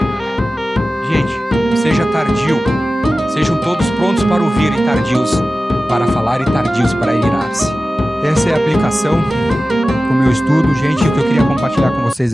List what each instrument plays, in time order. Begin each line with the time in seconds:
Already playing: hurdy-gurdy C3 G3, bagpipes G#4
0.01 frame drum
0.20 bagpipes A#4
0.38 bagpipes C5, frame drum
0.57 bagpipes A#4
0.76 bagpipes C5, frame drum
1.14 frame drum
1.34 frame drum
1.51 oud A#3, bagpipes A#4, frame drum
1.71 oud A#3
1.91 hurdy-gurdy C3 G3, oud G#3, bagpipes G#4, frame drum
2.10 frame drum
2.29 oud G#3, frame drum
2.47 oud A#3, bagpipes A#4
2.66 oud C4, bagpipes C5, frame drum
3.03 oud D#4, bagpipes D#5, frame drum
3.12 bagpipes F5
3.18 oud D#4, bagpipes D#5
3.23 frame drum
3.42 frame drum
3.62 oud C4
3.80 oud A#3, bagpipes A#4, frame drum
4.18 oud G#3, bagpipes G#4, frame drum
4.37 frame drum
4.56 oud G#3, frame drum
4.75 oud A#3, bagpipes A#4
4.94 oud C4, bagpipes C5, frame drum
5.14 oud D#4, bagpipes D#5
5.32 frame drum
5.52 frame drum
5.70 frame drum
5.89 oud F4, frame drum
6.08 frame drum
6.42 bagpipes F5
6.46 hurdy-gurdy C3 G3, oud D#4, bagpipes D#5, frame drum
6.65 oud F4, bagpipes F5, frame drum
6.81 bagpipes F5 G5, frame drum
6.85 oud F4
7.03 oud D#4, bagpipes D#5
7.22 oud C#4, bagpipes C#5, frame drum
7.41 oud C4, bagpipes C5
7.59 oud D#4, bagpipes D#5, frame drum
7.81 frame drum
7.99 frame drum
8.36 oud A#3, bagpipes A#4, frame drum
8.51 bagpipes C5
8.55 oud A#3, bagpipes A#4
8.74 oud G#3, bagpipes G#4, frame drum
8.94 frame drum
9.12 frame drum
9.31 oud A#3, bagpipes A#4
9.50 oud C4, bagpipes C5, frame drum
9.70 oud A#3, bagpipes A#4
9.83 bagpipes C#5
9.88 oud C4, bagpipes C5, frame drum
10.26 frame drum
10.64 frame drum
10.84 frame drum
10.97 hurdy-gurdy C3 G3, bagpipes G#4 D#5
11.01 oud G#3, riq, frame drum
11.19 oud A#3, bagpipes A#4
11.38 oud C#4, bagpipes C#5, frame drum
11.57 oud D#4, bagpipes D#5, riq
11.75 oud C#4, bagpipes C#5, frame drum
11.95 frame drum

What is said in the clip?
Gente, seja tardio. Sejam todos prontos para ouvir e tardios para falar e tardios para irar-se. Essa é a aplicação para o meu estudo. Gente, o que eu queria compartilhar com vocês